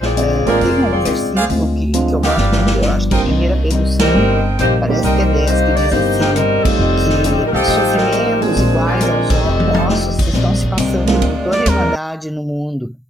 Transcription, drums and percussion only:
0.02 snare
0.17 closed hi-hat
0.47 open hi-hat
0.61 kick, open hi-hat
1.05 cross-stick, closed hi-hat
1.49 kick, open hi-hat
1.94 closed hi-hat
2.23 snare, open hi-hat
2.37 snare
2.52 snare
2.67 snare
2.81 snare
3.11 kick, crash
3.26 kick
3.70 closed hi-hat
3.99 snare, ride
4.59 cross-stick, closed hi-hat
5.03 kick, open hi-hat
5.47 closed hi-hat
5.77 open hi-hat
5.91 kick, open hi-hat
6.21 snare
6.36 cross-stick, closed hi-hat
6.65 kick, crash
7.09 snare
7.24 closed hi-hat
7.68 kick, open hi-hat
7.98 snare
8.12 cross-stick, closed hi-hat
8.42 open hi-hat
8.56 kick, open hi-hat
9.01 closed hi-hat
9.30 kick, crash
9.60 high tom
9.74 high tom
9.89 snare
10.19 kick, crash
10.33 kick, snare
10.63 kick
10.78 kick, hi-hat pedal, ride
11.07 snare, ride
11.22 kick, ride
11.51 snare
11.66 kick, hi-hat pedal, ride

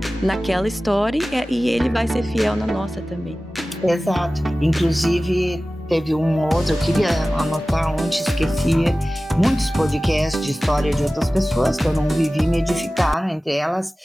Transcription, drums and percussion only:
0.04 snare, clap
1.22 snare, clap
2.39 snare, clap
3.57 snare, clap
4.74 snare, clap
6.51 kick, crash, shaker
6.66 closed hi-hat, shaker
6.81 open hi-hat, tambourine, shaker
6.95 closed hi-hat, shaker
7.10 kick, snare, clap, tambourine, shaker
7.25 closed hi-hat, shaker
7.39 open hi-hat, tambourine, shaker
7.54 closed hi-hat, shaker
7.69 kick, tambourine, shaker
7.83 closed hi-hat, shaker
7.98 open hi-hat, tambourine, shaker
8.13 closed hi-hat, shaker
8.27 kick, snare, clap, tambourine, shaker
8.42 closed hi-hat, shaker
8.57 open hi-hat, tambourine, shaker
8.72 closed hi-hat, shaker
8.86 kick, tambourine, shaker
9.01 closed hi-hat, shaker
9.16 open hi-hat, tambourine, shaker
9.30 closed hi-hat, shaker
9.45 kick, snare, clap, tambourine, shaker
9.60 closed hi-hat, shaker
9.74 open hi-hat, tambourine, shaker
9.89 closed hi-hat, shaker
10.04 kick, tambourine, shaker
10.18 closed hi-hat, shaker
10.33 open hi-hat, tambourine, shaker
10.48 closed hi-hat, shaker
10.63 kick, snare, clap, tambourine, shaker
10.78 closed hi-hat, shaker
10.92 open hi-hat, tambourine, shaker
11.07 closed hi-hat, shaker
11.21 kick, tambourine, shaker
11.36 closed hi-hat, shaker
11.51 open hi-hat, tambourine, shaker
11.65 closed hi-hat, shaker
11.80 kick, snare, clap, tambourine, shaker
11.95 closed hi-hat, shaker
12.10 open hi-hat, tambourine, shaker
12.24 closed hi-hat, shaker
12.39 kick, tambourine, shaker
12.54 closed hi-hat, shaker
12.69 open hi-hat, shaker
12.83 closed hi-hat, shaker
12.98 kick, snare, clap, tambourine, shaker

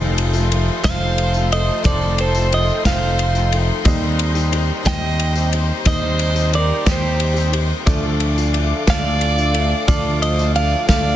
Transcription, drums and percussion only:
0.18 ride
0.33 tambourine
0.52 ride
0.83 kick, snare, ride, tambourine
1.18 ride
1.34 tambourine
1.52 ride
1.84 kick, ride, tambourine
2.01 tambourine
2.18 ride
2.35 tambourine
2.53 ride
2.68 tambourine
2.85 kick, snare, ride, tambourine
3.19 ride, tambourine
3.35 tambourine
3.52 ride
3.85 kick, ride, tambourine
4.19 ride
4.35 tambourine
4.53 ride
4.85 kick, snare, ride, tambourine
5.19 ride
5.36 tambourine
5.53 ride
5.85 kick, ride, tambourine
6.19 ride
6.36 tambourine
6.53 ride
6.86 kick, snare, ride, tambourine
7.20 ride
7.37 tambourine
7.53 ride
7.87 kick, ride, tambourine
8.20 ride
8.38 tambourine
8.54 ride
8.87 kick, snare, ride, tambourine
9.21 ride
9.38 tambourine
9.54 ride
9.88 kick, ride, tambourine
10.22 ride
10.39 tambourine
10.56 ride
10.89 kick, snare, ride, tambourine

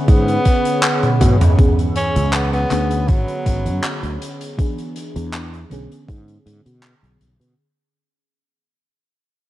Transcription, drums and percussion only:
0.08 kick, closed hi-hat
0.28 closed hi-hat
0.45 kick, closed hi-hat
0.65 closed hi-hat
0.83 clap, closed hi-hat
1.03 closed hi-hat, high tom
1.21 kick, closed hi-hat, mid tom
1.41 closed hi-hat, mid tom
1.59 kick, closed hi-hat
1.79 closed hi-hat
1.96 closed hi-hat
2.16 closed hi-hat
2.33 clap, closed hi-hat
2.53 closed hi-hat
2.71 clap, closed hi-hat
2.91 closed hi-hat
3.08 kick, closed hi-hat
3.28 closed hi-hat
3.46 kick, closed hi-hat
3.66 closed hi-hat
3.84 clap, closed hi-hat
4.03 closed hi-hat
4.22 closed hi-hat
4.41 closed hi-hat
4.59 kick, closed hi-hat
4.78 closed hi-hat
4.96 closed hi-hat
5.16 closed hi-hat
5.33 clap, closed hi-hat
5.54 closed hi-hat
5.71 closed hi-hat
5.92 closed hi-hat
6.08 kick, closed hi-hat
6.28 closed hi-hat
6.47 closed hi-hat
6.66 closed hi-hat
6.83 clap
7.04 closed hi-hat
7.21 closed hi-hat
7.41 closed hi-hat

